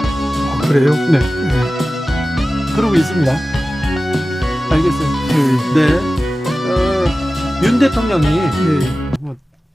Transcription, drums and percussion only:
0.04 kick medium
0.04 open hi-hat medium
0.33 snare soft
0.33 open hi-hat medium
0.33 tambourine medium
0.63 snare loud
0.63 open hi-hat medium
0.63 tambourine loud
0.92 open hi-hat medium
0.92 tambourine medium
1.08 tambourine soft
1.21 kick loud
1.21 open hi-hat medium
1.21 tambourine medium
1.37 tambourine soft
1.50 kick medium
1.50 open hi-hat soft
1.50 tambourine medium
1.66 tambourine soft
1.79 snare loud
1.79 open hi-hat medium
1.79 tambourine loud
2.08 kick loud
2.08 open hi-hat soft
2.24 tambourine soft
2.38 kick medium
2.38 open hi-hat medium
2.67 snare soft
2.67 open hi-hat soft
2.67 tambourine medium
2.82 tambourine soft
2.96 snare loud
2.96 open hi-hat medium
2.96 tambourine medium
3.26 open hi-hat medium
3.26 tambourine medium
3.41 tambourine soft
3.54 kick loud
3.54 open hi-hat medium
3.54 tambourine medium
3.70 tambourine soft
3.83 kick medium
3.83 open hi-hat soft
3.83 tambourine medium
3.99 tambourine soft
4.13 snare loud
4.13 open hi-hat medium
4.13 tambourine medium
4.42 kick loud
4.42 open hi-hat medium
4.56 tambourine soft
4.71 kick medium
4.71 open hi-hat medium
5.00 open hi-hat soft
5.00 tambourine medium
5.15 tambourine soft
5.29 snare loud
5.29 open hi-hat medium
5.29 tambourine medium
5.58 open hi-hat medium
5.58 tambourine medium
5.72 tambourine soft
5.87 kick loud
5.87 open hi-hat medium
5.87 tambourine medium
6.02 tambourine soft
6.16 kick loud
6.16 open hi-hat medium
6.16 tambourine medium
6.31 tambourine soft
6.44 snare medium
6.44 open hi-hat medium
6.44 tambourine medium
6.76 kick loud
6.76 open hi-hat medium
6.90 tambourine soft
7.06 kick medium
7.06 open hi-hat medium
7.19 tambourine soft
7.35 snare soft
7.35 open hi-hat medium
7.35 tambourine medium
7.49 tambourine soft
7.63 snare loud
7.63 open hi-hat medium
7.63 tambourine medium
7.78 tambourine soft
7.92 kick medium
7.92 open hi-hat soft
7.92 tambourine medium
8.22 kick loud
8.22 open hi-hat medium
8.22 tambourine medium
8.52 open hi-hat soft
8.52 tambourine medium
8.66 tambourine soft
8.80 high tom medium
8.80 tambourine loud

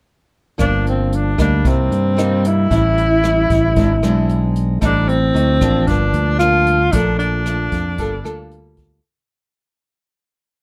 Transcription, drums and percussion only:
0.59 kick soft
0.59 cross-stick medium
0.59 closed hi-hat soft
0.86 closed hi-hat soft
1.12 closed hi-hat soft
1.39 kick soft
1.39 cross-stick soft
1.39 closed hi-hat soft
1.65 kick soft
1.65 closed hi-hat soft
1.92 closed hi-hat soft
2.18 cross-stick medium
2.18 closed hi-hat soft
2.44 closed hi-hat soft
2.71 kick soft
2.71 closed hi-hat soft
2.97 closed hi-hat soft
3.24 cross-stick medium
3.24 closed hi-hat soft
3.50 kick medium
3.50 closed hi-hat soft
3.76 kick soft
3.76 closed hi-hat soft
4.03 cross-stick medium
4.03 closed hi-hat soft
4.29 closed hi-hat soft
4.56 closed hi-hat soft
4.81 kick soft
4.81 cross-stick soft
4.81 closed hi-hat soft
5.09 closed hi-hat soft
5.36 closed hi-hat soft
5.61 kick soft
5.61 cross-stick medium
5.61 closed hi-hat soft
5.87 kick medium
5.87 closed hi-hat soft
6.13 closed hi-hat soft
6.39 cross-stick medium
6.39 closed hi-hat soft
6.67 closed hi-hat soft
6.92 kick soft
6.92 closed hi-hat medium
7.19 closed hi-hat soft
7.46 cross-stick medium
7.46 closed hi-hat soft
7.72 kick soft
7.72 closed hi-hat soft
7.98 kick soft
7.98 closed hi-hat soft
8.25 cross-stick medium
8.25 closed hi-hat soft
8.51 closed hi-hat soft
8.77 kick medium
8.77 closed hi-hat soft

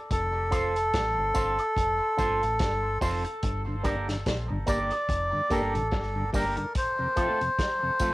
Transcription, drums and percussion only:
0.11 kick loud
0.11 closed hi-hat loud
0.52 kick medium
0.52 closed hi-hat medium
0.52 tambourine soft
0.52 high woodblock medium
0.76 closed hi-hat medium
0.94 kick loud
0.94 snare loud
0.94 closed hi-hat medium
1.35 kick medium
1.35 closed hi-hat medium
1.35 tambourine medium
1.59 closed hi-hat medium
1.59 high woodblock medium
1.77 kick loud
1.77 closed hi-hat medium
2.19 kick medium
2.19 closed hi-hat medium
2.19 tambourine medium
2.43 closed hi-hat medium
2.59 kick loud
2.59 snare loud
2.59 closed hi-hat medium
3.01 kick medium
3.01 open hi-hat medium
3.01 tambourine medium
3.24 closed hi-hat medium
3.43 kick loud
3.43 closed hi-hat loud
3.84 kick medium
3.84 closed hi-hat medium
3.84 tambourine soft
3.84 high woodblock medium
4.09 snare medium
4.09 closed hi-hat medium
4.26 kick loud
4.26 snare loud
4.26 closed hi-hat medium
4.67 kick medium
4.67 closed hi-hat medium
4.67 tambourine medium
4.91 closed hi-hat soft
4.91 high woodblock medium
5.09 kick loud
5.09 closed hi-hat medium
5.50 kick medium
5.50 closed hi-hat medium
5.50 tambourine soft
5.75 closed hi-hat medium
5.91 kick loud
5.91 snare loud
5.91 closed hi-hat medium
6.34 kick medium
6.34 open hi-hat medium
6.34 tambourine medium
6.57 closed hi-hat soft
6.75 kick loud
6.75 closed hi-hat loud
7.16 kick medium
7.16 closed hi-hat medium
7.16 tambourine soft
7.16 high woodblock medium
7.41 closed hi-hat medium
7.59 kick loud
7.59 snare loud
7.59 closed hi-hat medium
8.00 kick medium
8.00 closed hi-hat medium
8.00 tambourine medium

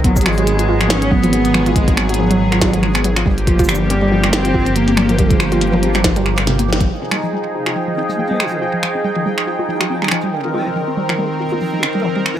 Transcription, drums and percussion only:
0.04 kick loud
0.04 closed hi-hat medium
0.16 kick loud
0.16 shaker medium
0.21 closed hi-hat medium
0.26 finger snap medium
0.38 closed hi-hat soft
0.47 closed hi-hat medium
0.59 closed hi-hat medium
0.81 finger snap soft
0.81 closed hi-hat soft
0.90 snare loud
0.90 closed hi-hat medium
1.02 closed hi-hat soft
1.11 kick medium
1.24 closed hi-hat soft
1.33 closed hi-hat medium
1.45 closed hi-hat soft
1.54 finger snap medium
1.54 high tom medium
1.66 closed hi-hat soft
1.76 kick loud
1.76 closed hi-hat medium
1.88 kick loud
1.88 closed hi-hat medium
1.97 finger snap medium
2.09 closed hi-hat soft
2.14 closed hi-hat medium
2.31 closed hi-hat medium
2.31 high tom medium
2.52 finger snap soft
2.52 closed hi-hat soft
2.62 kick loud
2.62 snare loud
2.62 closed hi-hat medium
2.74 closed hi-hat soft
2.83 finger snap soft
2.95 finger snap medium
2.95 closed hi-hat soft
3.04 closed hi-hat medium
3.16 finger snap medium
3.16 closed hi-hat soft
3.26 kick loud
3.38 closed hi-hat soft
3.47 kick loud
3.47 closed hi-hat medium
3.59 kick loud
3.59 closed hi-hat medium
3.59 shaker soft
3.64 shaker soft
3.69 finger snap medium
3.69 shaker soft
3.75 shaker medium
3.90 closed hi-hat medium
4.24 finger snap medium
4.24 closed hi-hat soft
4.33 snare loud
4.33 closed hi-hat medium
4.45 closed hi-hat soft
4.54 kick medium
4.66 closed hi-hat soft
4.76 closed hi-hat medium
4.88 closed hi-hat soft
4.97 finger snap medium
4.97 high tom medium
5.09 closed hi-hat soft
5.19 kick loud
5.19 closed hi-hat medium
5.31 kick loud
5.31 closed hi-hat medium
5.40 finger snap medium
5.52 closed hi-hat soft
5.61 closed hi-hat medium
5.73 high tom medium
5.83 closed hi-hat medium
5.95 finger snap medium
5.95 closed hi-hat soft
6.04 kick loud
6.04 snare loud
6.04 closed hi-hat medium
6.16 closed hi-hat medium
6.26 finger snap soft
6.38 finger snap medium
6.38 closed hi-hat soft
6.47 snare medium
6.59 closed hi-hat medium
6.73 snare medium
6.81 kick loud
6.81 closed hi-hat soft
7.11 finger snap medium
7.66 finger snap soft
8.40 finger snap medium
8.83 finger snap medium
9.38 finger snap soft
9.81 finger snap medium
10.02 finger snap soft
10.04 finger snap soft
10.08 finger snap medium
10.11 finger snap medium
11.09 finger snap soft
11.83 finger snap medium
12.26 finger snap medium

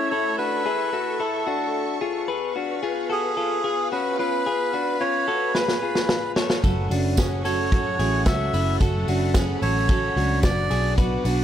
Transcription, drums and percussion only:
5.55 snare medium
5.68 snare medium
5.95 snare medium
6.09 snare medium
6.36 snare loud
6.50 snare loud
6.64 kick loud
6.64 ride medium
6.64 tambourine soft
6.91 open hi-hat medium
6.91 tambourine soft
7.17 kick loud
7.17 snare loud
7.17 hi-hat pedal medium
7.17 ride medium
7.17 tambourine loud
7.45 open hi-hat medium
7.45 tambourine medium
7.72 kick loud
7.72 hi-hat pedal medium
7.72 ride medium
7.99 open hi-hat medium
7.99 tambourine soft
8.26 kick loud
8.26 snare loud
8.26 hi-hat pedal medium
8.26 ride medium
8.26 tambourine medium
8.53 open hi-hat medium
8.53 tambourine medium
8.81 kick loud
8.81 hi-hat pedal medium
8.81 ride medium
8.81 tambourine medium
9.08 open hi-hat medium
9.08 tambourine medium
9.34 kick loud
9.34 snare loud
9.34 hi-hat pedal medium
9.34 ride medium
9.34 tambourine loud
9.62 open hi-hat medium
9.62 tambourine soft
9.89 kick loud
9.89 hi-hat pedal medium
9.89 ride medium
9.89 tambourine soft
10.17 open hi-hat medium
10.43 kick loud
10.43 snare loud
10.43 hi-hat pedal medium
10.43 ride medium
10.43 tambourine medium
10.71 open hi-hat medium
10.71 tambourine medium
10.98 kick loud
10.98 hi-hat pedal medium
10.98 ride medium
10.98 tambourine soft
11.25 open hi-hat medium
11.25 tambourine medium

